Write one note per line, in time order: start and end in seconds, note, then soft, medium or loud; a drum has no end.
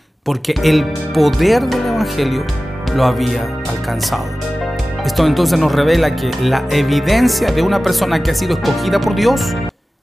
0.56 1.29 D#2 medium
0.56 1.73 G3 soft
0.56 1.69 G3 soft
0.56 1.72 A#3 soft
0.56 1.39 D4 medium
0.56 1.39 D#4 medium
0.56 1.72 G4 soft
0.56 1.39 G4 soft
0.56 1.40 A#4 medium
0.56 1.72 D5 soft
0.56 kick medium
0.56 closed hi-hat medium
0.96 closed hi-hat soft
1.33 1.69 D2 medium
1.33 kick medium
1.33 closed hi-hat medium
1.71 2.88 G1 medium
1.71 2.84 G2 medium
1.71 2.88 F3 soft
1.71 2.88 B3 soft
1.71 2.54 D4 medium
1.71 2.88 D4 soft
1.71 2.54 F4 soft
1.71 2.54 G4 soft
1.71 2.88 G4 medium
1.71 2.54 B4 medium
1.71 cross-stick medium
1.71 closed hi-hat medium
2.11 closed hi-hat soft
2.49 kick medium
2.49 closed hi-hat soft
2.85 3.61 C2 medium
2.85 3.99 C3 soft
2.85 5.13 G3 soft
2.85 5.13 C4 soft
2.85 3.69 C4 medium
2.85 5.13 D#4 soft
2.85 3.69 D#4 medium
2.85 3.70 G4 medium
2.85 2.93 A4 soft
2.85 3.70 A#4 medium
2.85 kick medium
2.85 closed hi-hat medium
2.91 5.16 A#4 medium
3.27 closed hi-hat soft
3.65 4.00 A#1 medium
3.65 closed hi-hat soft
4.03 5.15 G1 medium
4.03 cross-stick medium
4.03 closed hi-hat medium
4.41 4.60 A#4 soft
4.41 4.60 D#5 soft
4.41 closed hi-hat soft
4.60 4.97 C5 soft
4.60 4.97 F5 medium
4.79 kick medium
4.79 closed hi-hat soft
4.99 5.36 D5 soft
4.99 5.35 G5 soft
5.17 5.91 C2 medium
5.17 6.29 C3 medium
5.17 7.44 F3 soft
5.17 7.44 C4 soft
5.17 6.00 C4 medium
5.17 6.00 D#4 medium
5.17 7.45 D#4 soft
5.17 6.00 F4 medium
5.17 5.25 G4 medium
5.17 7.44 A4 medium
5.17 kick medium
5.17 closed hi-hat medium
5.26 6.04 A4 medium
5.56 closed hi-hat soft
5.94 6.30 A#1 medium
5.94 kick medium
5.94 closed hi-hat medium
6.33 7.45 C2 medium
6.33 cross-stick medium
6.33 closed hi-hat medium
6.53 6.71 D#4 soft
6.53 6.71 A4 soft
6.71 6.90 G4 soft
6.71 6.90 C5 medium
6.71 closed hi-hat soft
6.91 7.10 A4 soft
6.91 7.09 D#5 soft
7.09 7.28 G4 soft
7.09 7.28 C5 medium
7.09 kick medium
7.09 closed hi-hat soft
7.29 7.47 D#4 soft
7.29 7.66 A4 soft
7.47 8.21 A#1 medium
7.47 8.59 A#2 soft
7.47 7.56 F#3 soft
7.47 8.29 A#3 medium
7.47 8.63 A#3 soft
7.47 8.30 D#4 medium
7.47 8.65 D#4 soft
7.47 8.30 G4 medium
7.47 8.30 A#4 medium
7.47 8.63 A#4 medium
7.47 kick medium
7.47 closed hi-hat medium
7.57 8.68 G3 soft
7.87 closed hi-hat soft
8.25 8.60 G1 medium
8.25 kick medium
8.25 closed hi-hat medium
8.62 9.69 A#1 medium
8.62 9.69 A#2 medium
8.62 9.69 F3 medium
8.62 9.44 A#3 medium
8.62 9.69 A#3 soft
8.62 8.69 C#4 soft
8.62 9.69 D4 soft
8.62 9.45 F4 soft
8.62 9.40 F4 medium
8.62 9.45 A#4 medium
8.62 9.38 A#4 medium
8.62 snare soft
8.69 9.48 D4 medium
9.03 high tom soft
9.22 mid tom soft
9.40 9.69 F4 soft
9.40 9.69 G4 medium
9.40 9.69 A#4 medium
9.40 mid tom medium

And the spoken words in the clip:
porque el poder del Evangelio lo había alcanzado. Esto entonces nos revela que la evidencia de una persona que ha sido escogida por Dios